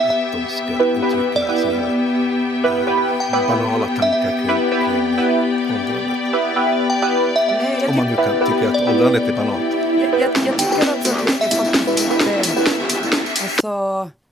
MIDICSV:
0, 0, Header, 1, 8, 480
1, 0, Start_track
1, 0, Key_signature, 1, "minor"
1, 0, Tempo, 461538
1, 1172, Time_signature, 4, 2, 24, 8
1, 14149, End_track
2, 0, Start_track
2, 0, Title_t, "Synth bell"
2, 0, Program_c, 0, 98
2, 106, Note_on_c, 0, 76, 67
2, 174, Note_off_c, 0, 76, 0
2, 1413, Note_on_c, 0, 74, 86
2, 1893, Note_off_c, 0, 74, 0
2, 3330, Note_on_c, 0, 79, 81
2, 3416, Note_off_c, 0, 79, 0
2, 3464, Note_on_c, 0, 79, 66
2, 3533, Note_off_c, 0, 79, 0
2, 4183, Note_on_c, 0, 76, 80
2, 4252, Note_off_c, 0, 76, 0
2, 4291, Note_on_c, 0, 76, 70
2, 4376, Note_off_c, 0, 76, 0
2, 7172, Note_on_c, 0, 79, 84
2, 7257, Note_off_c, 0, 79, 0
2, 7304, Note_on_c, 0, 79, 67
2, 7373, Note_off_c, 0, 79, 0
2, 7651, Note_on_c, 0, 76, 82
2, 7736, Note_off_c, 0, 76, 0
2, 7785, Note_on_c, 0, 76, 66
2, 7853, Note_off_c, 0, 76, 0
2, 9093, Note_on_c, 0, 74, 86
2, 9572, Note_off_c, 0, 74, 0
2, 11013, Note_on_c, 0, 79, 84
2, 11097, Note_off_c, 0, 79, 0
2, 11146, Note_on_c, 0, 79, 71
2, 11214, Note_off_c, 0, 79, 0
2, 11865, Note_on_c, 0, 76, 84
2, 11934, Note_off_c, 0, 76, 0
2, 11970, Note_on_c, 0, 76, 73
2, 12056, Note_off_c, 0, 76, 0
2, 14149, End_track
3, 0, Start_track
3, 0, Title_t, "String section"
3, 0, Program_c, 1, 48
3, 0, Note_on_c, 1, 59, 84
3, 0, Note_on_c, 1, 67, 67
3, 0, Note_on_c, 1, 76, 71
3, 0, Note_on_c, 1, 79, 68
3, 4700, Note_on_c, 1, 74, 71
3, 4842, Note_off_c, 1, 76, 0
3, 11108, Note_on_c, 1, 76, 72
3, 11690, Note_off_c, 1, 74, 0
3, 14149, Note_off_c, 1, 59, 0
3, 14149, Note_off_c, 1, 67, 0
3, 14149, Note_off_c, 1, 76, 0
3, 14149, Note_off_c, 1, 79, 0
3, 14149, End_track
4, 0, Start_track
4, 0, Title_t, "Synth stab"
4, 0, Program_c, 2, 62
4, 826, Note_on_c, 2, 59, 90
4, 826, Note_on_c, 2, 64, 80
4, 826, Note_on_c, 2, 67, 79
4, 826, Note_on_c, 2, 71, 95
4, 1025, Note_off_c, 2, 59, 0
4, 1025, Note_off_c, 2, 64, 0
4, 1025, Note_off_c, 2, 67, 0
4, 1025, Note_off_c, 2, 71, 0
4, 1065, Note_on_c, 2, 59, 97
4, 1065, Note_on_c, 2, 64, 85
4, 1065, Note_on_c, 2, 67, 89
4, 1065, Note_on_c, 2, 71, 102
4, 1156, Note_off_c, 2, 59, 0
4, 1156, Note_off_c, 2, 64, 0
4, 1156, Note_off_c, 2, 67, 0
4, 1156, Note_off_c, 2, 71, 0
4, 1173, Note_on_c, 2, 59, 72
4, 1173, Note_on_c, 2, 64, 66
4, 1173, Note_on_c, 2, 67, 68
4, 1173, Note_on_c, 2, 71, 81
4, 1321, Note_off_c, 2, 59, 0
4, 1321, Note_off_c, 2, 64, 0
4, 1321, Note_off_c, 2, 67, 0
4, 1321, Note_off_c, 2, 71, 0
4, 1545, Note_on_c, 2, 59, 94
4, 1545, Note_on_c, 2, 64, 87
4, 1545, Note_on_c, 2, 67, 85
4, 1546, Note_on_c, 2, 71, 104
4, 1763, Note_off_c, 2, 59, 0
4, 1763, Note_off_c, 2, 64, 0
4, 1763, Note_off_c, 2, 67, 0
4, 1763, Note_off_c, 2, 71, 0
4, 2744, Note_on_c, 2, 59, 91
4, 2744, Note_on_c, 2, 64, 83
4, 2744, Note_on_c, 2, 67, 82
4, 2744, Note_on_c, 2, 71, 100
4, 2944, Note_off_c, 2, 59, 0
4, 2944, Note_off_c, 2, 64, 0
4, 2944, Note_off_c, 2, 67, 0
4, 2944, Note_off_c, 2, 71, 0
4, 2984, Note_on_c, 2, 59, 92
4, 2984, Note_on_c, 2, 64, 86
4, 2984, Note_on_c, 2, 67, 87
4, 2984, Note_on_c, 2, 71, 106
4, 3075, Note_off_c, 2, 59, 0
4, 3075, Note_off_c, 2, 64, 0
4, 3075, Note_off_c, 2, 67, 0
4, 3076, Note_off_c, 2, 71, 0
4, 3092, Note_on_c, 2, 59, 72
4, 3092, Note_on_c, 2, 64, 65
4, 3092, Note_on_c, 2, 67, 66
4, 3092, Note_on_c, 2, 71, 82
4, 3240, Note_off_c, 2, 59, 0
4, 3240, Note_off_c, 2, 64, 0
4, 3240, Note_off_c, 2, 67, 0
4, 3240, Note_off_c, 2, 71, 0
4, 3464, Note_on_c, 2, 59, 93
4, 3464, Note_on_c, 2, 64, 86
4, 3464, Note_on_c, 2, 67, 85
4, 3464, Note_on_c, 2, 71, 105
4, 3682, Note_off_c, 2, 59, 0
4, 3682, Note_off_c, 2, 64, 0
4, 3682, Note_off_c, 2, 67, 0
4, 3682, Note_off_c, 2, 71, 0
4, 4665, Note_on_c, 2, 59, 90
4, 4665, Note_on_c, 2, 64, 81
4, 4665, Note_on_c, 2, 67, 85
4, 4665, Note_on_c, 2, 71, 102
4, 4865, Note_off_c, 2, 59, 0
4, 4865, Note_off_c, 2, 64, 0
4, 4865, Note_off_c, 2, 67, 0
4, 4865, Note_off_c, 2, 71, 0
4, 4904, Note_on_c, 2, 59, 99
4, 4904, Note_on_c, 2, 64, 88
4, 4904, Note_on_c, 2, 67, 88
4, 4904, Note_on_c, 2, 71, 103
4, 4995, Note_off_c, 2, 64, 0
4, 4995, Note_off_c, 2, 67, 0
4, 4995, Note_off_c, 2, 71, 0
4, 4996, Note_off_c, 2, 59, 0
4, 5012, Note_on_c, 2, 59, 72
4, 5012, Note_on_c, 2, 64, 65
4, 5012, Note_on_c, 2, 67, 66
4, 5012, Note_on_c, 2, 71, 80
4, 5160, Note_off_c, 2, 59, 0
4, 5160, Note_off_c, 2, 64, 0
4, 5160, Note_off_c, 2, 67, 0
4, 5160, Note_off_c, 2, 71, 0
4, 5383, Note_on_c, 2, 59, 97
4, 5383, Note_on_c, 2, 71, 104
4, 5384, Note_on_c, 2, 64, 85
4, 5384, Note_on_c, 2, 67, 85
4, 5602, Note_off_c, 2, 59, 0
4, 5602, Note_off_c, 2, 64, 0
4, 5602, Note_off_c, 2, 67, 0
4, 5602, Note_off_c, 2, 71, 0
4, 6584, Note_on_c, 2, 59, 89
4, 6584, Note_on_c, 2, 64, 80
4, 6584, Note_on_c, 2, 67, 86
4, 6584, Note_on_c, 2, 71, 101
4, 6784, Note_off_c, 2, 59, 0
4, 6784, Note_off_c, 2, 64, 0
4, 6784, Note_off_c, 2, 67, 0
4, 6784, Note_off_c, 2, 71, 0
4, 6823, Note_on_c, 2, 59, 93
4, 6823, Note_on_c, 2, 64, 88
4, 6823, Note_on_c, 2, 67, 87
4, 6823, Note_on_c, 2, 71, 108
4, 6915, Note_off_c, 2, 59, 0
4, 6915, Note_off_c, 2, 64, 0
4, 6915, Note_off_c, 2, 67, 0
4, 6915, Note_off_c, 2, 71, 0
4, 6931, Note_on_c, 2, 59, 72
4, 6931, Note_on_c, 2, 64, 67
4, 6931, Note_on_c, 2, 67, 65
4, 6931, Note_on_c, 2, 71, 79
4, 7079, Note_off_c, 2, 59, 0
4, 7079, Note_off_c, 2, 64, 0
4, 7079, Note_off_c, 2, 67, 0
4, 7079, Note_off_c, 2, 71, 0
4, 7304, Note_on_c, 2, 59, 94
4, 7304, Note_on_c, 2, 64, 86
4, 7304, Note_on_c, 2, 67, 84
4, 7304, Note_on_c, 2, 71, 104
4, 7522, Note_off_c, 2, 59, 0
4, 7522, Note_off_c, 2, 64, 0
4, 7522, Note_off_c, 2, 67, 0
4, 7522, Note_off_c, 2, 71, 0
4, 8504, Note_on_c, 2, 59, 89
4, 8504, Note_on_c, 2, 71, 102
4, 8505, Note_on_c, 2, 64, 85
4, 8505, Note_on_c, 2, 67, 84
4, 8704, Note_off_c, 2, 59, 0
4, 8704, Note_off_c, 2, 71, 0
4, 8705, Note_off_c, 2, 64, 0
4, 8705, Note_off_c, 2, 67, 0
4, 8744, Note_on_c, 2, 59, 97
4, 8744, Note_on_c, 2, 64, 90
4, 8744, Note_on_c, 2, 67, 89
4, 8745, Note_on_c, 2, 71, 104
4, 8836, Note_off_c, 2, 59, 0
4, 8836, Note_off_c, 2, 64, 0
4, 8836, Note_off_c, 2, 67, 0
4, 8836, Note_off_c, 2, 71, 0
4, 8852, Note_on_c, 2, 64, 68
4, 8853, Note_on_c, 2, 59, 73
4, 8853, Note_on_c, 2, 67, 68
4, 8853, Note_on_c, 2, 71, 84
4, 9000, Note_off_c, 2, 59, 0
4, 9000, Note_off_c, 2, 64, 0
4, 9000, Note_off_c, 2, 67, 0
4, 9000, Note_off_c, 2, 71, 0
4, 9224, Note_on_c, 2, 59, 94
4, 9224, Note_on_c, 2, 64, 89
4, 9224, Note_on_c, 2, 67, 87
4, 9224, Note_on_c, 2, 71, 109
4, 9442, Note_off_c, 2, 59, 0
4, 9442, Note_off_c, 2, 64, 0
4, 9442, Note_off_c, 2, 67, 0
4, 9442, Note_off_c, 2, 71, 0
4, 10531, Note_on_c, 2, 59, 89
4, 10532, Note_on_c, 2, 64, 83
4, 10532, Note_on_c, 2, 67, 86
4, 10532, Note_on_c, 2, 71, 101
4, 10739, Note_off_c, 2, 59, 0
4, 10739, Note_off_c, 2, 64, 0
4, 10739, Note_off_c, 2, 67, 0
4, 10739, Note_off_c, 2, 71, 0
4, 10771, Note_on_c, 2, 59, 74
4, 10772, Note_on_c, 2, 64, 69
4, 10772, Note_on_c, 2, 67, 68
4, 10772, Note_on_c, 2, 71, 81
4, 10920, Note_off_c, 2, 59, 0
4, 10920, Note_off_c, 2, 64, 0
4, 10920, Note_off_c, 2, 67, 0
4, 10920, Note_off_c, 2, 71, 0
4, 11145, Note_on_c, 2, 59, 94
4, 11145, Note_on_c, 2, 64, 89
4, 11145, Note_on_c, 2, 67, 87
4, 11145, Note_on_c, 2, 71, 109
4, 11362, Note_off_c, 2, 59, 0
4, 11362, Note_off_c, 2, 64, 0
4, 11362, Note_off_c, 2, 67, 0
4, 11362, Note_off_c, 2, 71, 0
4, 12344, Note_on_c, 2, 59, 91
4, 12344, Note_on_c, 2, 64, 82
4, 12344, Note_on_c, 2, 67, 86
4, 12344, Note_on_c, 2, 71, 98
4, 12544, Note_off_c, 2, 59, 0
4, 12544, Note_off_c, 2, 64, 0
4, 12544, Note_off_c, 2, 67, 0
4, 12544, Note_off_c, 2, 71, 0
4, 12584, Note_on_c, 2, 59, 99
4, 12584, Note_on_c, 2, 64, 89
4, 12584, Note_on_c, 2, 67, 88
4, 12584, Note_on_c, 2, 71, 112
4, 12675, Note_off_c, 2, 59, 0
4, 12675, Note_off_c, 2, 71, 0
4, 12676, Note_off_c, 2, 64, 0
4, 12676, Note_off_c, 2, 67, 0
4, 12691, Note_on_c, 2, 67, 69
4, 12692, Note_on_c, 2, 59, 75
4, 12692, Note_on_c, 2, 64, 69
4, 12692, Note_on_c, 2, 71, 80
4, 12840, Note_off_c, 2, 59, 0
4, 12840, Note_off_c, 2, 64, 0
4, 12840, Note_off_c, 2, 67, 0
4, 12840, Note_off_c, 2, 71, 0
4, 13063, Note_on_c, 2, 59, 99
4, 13063, Note_on_c, 2, 64, 87
4, 13063, Note_on_c, 2, 67, 89
4, 13063, Note_on_c, 2, 71, 109
4, 13281, Note_off_c, 2, 59, 0
4, 13281, Note_off_c, 2, 64, 0
4, 13281, Note_off_c, 2, 71, 0
4, 13282, Note_off_c, 2, 67, 0
4, 14149, End_track
5, 0, Start_track
5, 0, Title_t, "Wobble bass"
5, 0, Program_c, 3, 39
5, 10772, Note_on_c, 3, 28, 96
5, 10995, Note_off_c, 3, 28, 0
5, 11011, Note_on_c, 3, 31, 96
5, 11234, Note_off_c, 3, 31, 0
5, 11491, Note_on_c, 3, 38, 95
5, 11714, Note_off_c, 3, 38, 0
5, 11971, Note_on_c, 3, 28, 99
5, 12323, Note_off_c, 3, 28, 0
5, 12345, Note_on_c, 3, 28, 92
5, 12803, Note_off_c, 3, 28, 0
5, 12825, Note_on_c, 3, 28, 95
5, 13043, Note_off_c, 3, 28, 0
5, 13065, Note_on_c, 3, 28, 95
5, 13283, Note_off_c, 3, 28, 0
5, 13305, Note_on_c, 3, 31, 92
5, 13523, Note_off_c, 3, 31, 0
5, 13544, Note_on_c, 3, 28, 92
5, 13763, Note_off_c, 3, 28, 0
5, 14149, End_track
6, 0, Start_track
6, 0, Title_t, "Riser"
6, 0, Program_c, 4, 103
6, 10771, Note_on_c, 4, 60, 78
6, 14149, Note_off_c, 4, 60, 0
6, 14149, End_track
7, 0, Start_track
7, 0, Title_t, "Swell"
7, 0, Program_c, 5, 103
7, 9811, Note_on_c, 5, 60, 72
7, 10771, Note_off_c, 5, 60, 0
7, 14149, End_track
8, 0, Start_track
8, 0, Title_t, "Drums"
8, 10769, Note_on_c, 9, 51, 94
8, 10773, Note_on_c, 9, 38, 49
8, 10779, Note_on_c, 9, 54, 45
8, 10873, Note_off_c, 9, 51, 0
8, 10877, Note_off_c, 9, 38, 0
8, 10883, Note_off_c, 9, 54, 0
8, 11009, Note_on_c, 9, 51, 69
8, 11012, Note_on_c, 9, 46, 103
8, 11019, Note_on_c, 9, 54, 78
8, 11113, Note_off_c, 9, 51, 0
8, 11116, Note_off_c, 9, 46, 0
8, 11123, Note_off_c, 9, 54, 0
8, 11152, Note_on_c, 9, 54, 34
8, 11252, Note_on_c, 9, 38, 52
8, 11255, Note_on_c, 9, 51, 85
8, 11256, Note_off_c, 9, 38, 0
8, 11256, Note_off_c, 9, 54, 0
8, 11256, Note_on_c, 9, 38, 106
8, 11259, Note_on_c, 9, 54, 45
8, 11359, Note_off_c, 9, 51, 0
8, 11360, Note_off_c, 9, 38, 0
8, 11363, Note_off_c, 9, 54, 0
8, 11487, Note_on_c, 9, 51, 63
8, 11492, Note_on_c, 9, 46, 101
8, 11499, Note_on_c, 9, 54, 81
8, 11591, Note_off_c, 9, 51, 0
8, 11596, Note_off_c, 9, 46, 0
8, 11603, Note_off_c, 9, 54, 0
8, 11629, Note_on_c, 9, 51, 40
8, 11631, Note_on_c, 9, 54, 34
8, 11732, Note_on_c, 9, 38, 52
8, 11733, Note_off_c, 9, 51, 0
8, 11735, Note_off_c, 9, 54, 0
8, 11736, Note_on_c, 9, 51, 80
8, 11739, Note_on_c, 9, 54, 46
8, 11836, Note_off_c, 9, 38, 0
8, 11840, Note_off_c, 9, 51, 0
8, 11843, Note_off_c, 9, 54, 0
8, 11871, Note_on_c, 9, 54, 32
8, 11972, Note_on_c, 9, 46, 103
8, 11972, Note_on_c, 9, 51, 62
8, 11975, Note_off_c, 9, 54, 0
8, 11978, Note_on_c, 9, 54, 79
8, 12076, Note_off_c, 9, 46, 0
8, 12076, Note_off_c, 9, 51, 0
8, 12082, Note_off_c, 9, 54, 0
8, 12111, Note_on_c, 9, 54, 34
8, 12208, Note_on_c, 9, 38, 117
8, 12211, Note_on_c, 9, 51, 87
8, 12212, Note_off_c, 9, 38, 0
8, 12212, Note_on_c, 9, 38, 54
8, 12215, Note_off_c, 9, 54, 0
8, 12218, Note_on_c, 9, 54, 44
8, 12315, Note_off_c, 9, 51, 0
8, 12316, Note_off_c, 9, 38, 0
8, 12322, Note_off_c, 9, 54, 0
8, 12351, Note_on_c, 9, 54, 31
8, 12444, Note_on_c, 9, 51, 63
8, 12452, Note_on_c, 9, 46, 103
8, 12455, Note_off_c, 9, 54, 0
8, 12458, Note_on_c, 9, 54, 83
8, 12548, Note_off_c, 9, 51, 0
8, 12556, Note_off_c, 9, 46, 0
8, 12562, Note_off_c, 9, 54, 0
8, 12591, Note_on_c, 9, 54, 34
8, 12692, Note_on_c, 9, 38, 58
8, 12695, Note_off_c, 9, 54, 0
8, 12698, Note_on_c, 9, 54, 46
8, 12699, Note_on_c, 9, 51, 83
8, 12796, Note_off_c, 9, 38, 0
8, 12802, Note_off_c, 9, 54, 0
8, 12803, Note_off_c, 9, 51, 0
8, 12823, Note_on_c, 9, 51, 46
8, 12927, Note_off_c, 9, 51, 0
8, 12928, Note_on_c, 9, 51, 66
8, 12932, Note_on_c, 9, 46, 106
8, 12938, Note_on_c, 9, 54, 77
8, 13032, Note_off_c, 9, 51, 0
8, 13036, Note_off_c, 9, 46, 0
8, 13042, Note_off_c, 9, 54, 0
8, 13071, Note_on_c, 9, 54, 33
8, 13172, Note_on_c, 9, 38, 64
8, 13175, Note_off_c, 9, 54, 0
8, 13176, Note_off_c, 9, 38, 0
8, 13176, Note_on_c, 9, 38, 126
8, 13178, Note_on_c, 9, 54, 45
8, 13179, Note_on_c, 9, 51, 96
8, 13280, Note_off_c, 9, 38, 0
8, 13282, Note_off_c, 9, 54, 0
8, 13283, Note_off_c, 9, 51, 0
8, 13304, Note_on_c, 9, 38, 45
8, 13406, Note_on_c, 9, 51, 69
8, 13408, Note_off_c, 9, 38, 0
8, 13412, Note_on_c, 9, 46, 108
8, 13418, Note_on_c, 9, 54, 78
8, 13510, Note_off_c, 9, 51, 0
8, 13516, Note_off_c, 9, 46, 0
8, 13522, Note_off_c, 9, 54, 0
8, 13551, Note_on_c, 9, 54, 35
8, 13651, Note_on_c, 9, 38, 66
8, 13655, Note_off_c, 9, 54, 0
8, 13657, Note_on_c, 9, 51, 96
8, 13658, Note_on_c, 9, 54, 45
8, 13755, Note_off_c, 9, 38, 0
8, 13761, Note_off_c, 9, 51, 0
8, 13762, Note_off_c, 9, 54, 0
8, 13782, Note_on_c, 9, 38, 56
8, 13791, Note_on_c, 9, 54, 31
8, 13886, Note_off_c, 9, 38, 0
8, 13891, Note_on_c, 9, 46, 109
8, 13895, Note_off_c, 9, 54, 0
8, 13895, Note_on_c, 9, 51, 74
8, 13898, Note_on_c, 9, 54, 77
8, 13995, Note_off_c, 9, 46, 0
8, 13999, Note_off_c, 9, 51, 0
8, 14002, Note_off_c, 9, 54, 0
8, 14030, Note_on_c, 9, 54, 33
8, 14134, Note_off_c, 9, 54, 0
8, 14149, End_track
0, 0, End_of_file